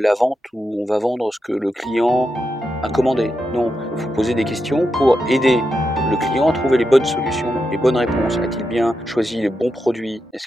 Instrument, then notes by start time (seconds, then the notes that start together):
grand piano
1.83 A#2 A#5
2.08 D3 A#3 F4 A5
2.35 D3 A#3 F4 G5
2.62 D#2 F5
2.88 D#3 A#3 G4
3.01 D#5
3.14 D#3 A#3 G4 D5
3.33 D5
3.38 F2 C5
3.65 D#3 A3 F4
3.91 D#3 A3 F4
4.17 G2
4.44 D3 A#3 F4
4.69 D3 A#3 F4
4.94 F2 C6
5.20 D3 A3 F4 A#5
5.46 D3 A3 F4 A5
5.71 D#2 G5
5.96 D#3 C4 G4 A5
6.22 D#3 C4 G4 G5
6.47 F2 F5
6.74 D3 D4 A#4
7.00 D3 D4 A#4 G5
7.26 F2 A5
7.54 D#3 C4 C5
7.81 D#3 C4 C5
8.07 A#1 F2 F3 A#3 D4 F4 A#5